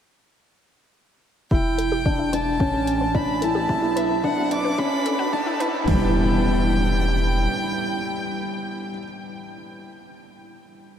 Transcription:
1.51 sub bass E1, synth arpeggio sound E4, felt piano E4, violin G5, kick, riser
1.78 synth arpeggio sound A4, closed hi-hat
1.92 synth arpeggio sound G4
2.06 felt piano D4, kick
2.19 synth arpeggio sound E4
2.33 felt piano D4, synth arpeggio sound B4, violin A5, closed hi-hat
2.60 sub bass A1, synth arpeggio sound C#4, felt piano C#4, kick
2.74 synth arpeggio sound G4
2.87 closed hi-hat
3.01 synth arpeggio sound B4
3.14 felt piano D4, synth arpeggio sound E4, violin B5, kick
3.42 felt piano E4, synth arpeggio sound A4, violin A5, closed hi-hat
3.55 synth arpeggio sound G4
3.69 sub bass B1, felt piano E4, kick
3.82 synth arpeggio sound E4
3.96 synth arpeggio sound B4, violin E5, closed hi-hat
4.24 synth arpeggio sound D4, felt piano D4, violin F#5, kick
4.37 synth arpeggio sound F#4
4.51 felt piano D4, violin D6, closed hi-hat
4.64 synth arpeggio sound B4
4.78 sub bass F#1, felt piano C#4, synth arpeggio sound E4, violin B5, kick
5.05 synth arpeggio sound A4, closed hi-hat
5.19 synth arpeggio sound F#4
5.33 felt piano D4, violin A5, kick
5.46 synth arpeggio sound E4
5.60 felt piano E4, synth arpeggio sound B4, closed hi-hat
5.87 sub bass E1, felt piano E3, synth arpeggio sound E4, violin G5, kick, floor tom, open hi-hat, impact
5.92 felt piano G3
5.96 felt piano B3
6.00 felt piano E4

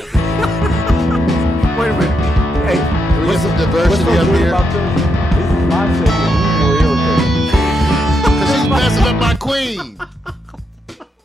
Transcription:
0.14 picked electric bass A1, distorted electric guitar A2 E3 A3 C#4 E4, kick, floor tom
0.43 mid tom
0.62 floor tom
0.70 picked electric bass A1, distorted electric guitar E3 A3 C#4 E4, floor tom, mid tom
0.74 distorted electric guitar A2
0.89 picked electric bass E2, kick, floor tom
1.08 floor tom
1.17 floor tom
1.27 distorted electric guitar A2 E3 A3 C#4 E4, snare
1.36 floor tom
1.46 floor tom
1.63 picked electric bass D2, distorted electric guitar D3 A3 D4 F#4, kick, floor tom
1.91 mid tom
2.00 snare
2.09 floor tom
2.19 distorted electric guitar D3 A3 D4 F#4, floor tom, mid tom
2.27 floor tom
2.36 picked electric bass D2, kick, floor tom, mid tom
2.55 picked electric bass D3, kick, floor tom
2.64 floor tom
2.74 distorted electric guitar D3 A3 D4 F#4, snare
2.82 floor tom
2.92 picked electric bass A1, distorted electric guitar A2 E3 A3 C#4 E4, floor tom
3.10 kick, floor tom
3.38 mid tom
3.47 distorted electric guitar A2 E3 A3 C#4 E4
3.56 floor tom
3.65 picked electric bass A1, floor tom, mid tom
3.85 picked electric bass E2, kick, floor tom
4.03 distorted electric guitar A2 E3 A3 C#4 E4, floor tom
4.12 floor tom
4.22 snare
4.32 floor tom
4.40 floor tom
4.58 picked electric bass F1, distorted electric guitar F2 C3 F3 A3 C4 F4, kick, floor tom
4.87 mid tom
4.96 snare
5.04 floor tom
5.13 distorted electric guitar F2 C3 F3 A3 C4 F4, floor tom, mid tom
5.23 floor tom
5.31 picked electric bass F1, kick, floor tom, mid tom
5.50 picked electric bass F2, kick, floor tom
5.60 floor tom
5.69 distorted electric guitar F2 C3 F3 A3 C4 F4, snare
5.87 floor tom
6.06 picked electric bass A1, distorted electric guitar A2 E3 A3, lead electric guitar E5, kick, floor tom, crash
6.24 distorted electric guitar A2 E3, overdriven electric guitar B3
6.28 lead electric guitar C#5
6.34 floor tom
6.44 distorted electric guitar A2 E3 A3
6.61 distorted electric guitar A2 E3, overdriven electric guitar B3, floor tom
6.80 picked electric bass E2, distorted electric guitar A2 E3, lead electric guitar C#5, kick, floor tom
6.97 distorted electric guitar A2 E3 A3, overdriven electric guitar B3
7.17 distorted electric guitar A2 E3, lead electric guitar B4, snare
7.26 floor tom, mid tom
7.35 distorted electric guitar A2 E3, mid tom
7.52 picked electric bass D2, distorted electric guitar D3 A3 D4, overdriven electric guitar F#3, lead electric guitar A4, kick, floor tom
7.71 distorted electric guitar D3 A3
7.81 floor tom
7.88 distorted electric guitar D3 A3 D4, overdriven electric guitar F#3, snare
8.08 distorted electric guitar D3 A3, floor tom
8.26 distorted electric guitar D3 A3, picked electric bass D3, overdriven electric guitar F#3, kick, floor tom
8.44 distorted electric guitar D3 A3 D4, mid tom
8.62 distorted electric guitar D3 A3, overdriven electric guitar F#3, mid tom
8.72 floor tom
8.81 picked electric bass A1, distorted electric guitar A2 E3 A3, mid tom
9.00 distorted electric guitar A2 E3 A3, kick, floor tom
9.19 distorted electric guitar A2 E3, overdriven electric guitar B3
9.27 floor tom

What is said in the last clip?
up in here. Wait a minute. Hey, Can we get some so- diversity what's so up here? about this? This is my segment. He's more irritated. Because she's messing up my queen.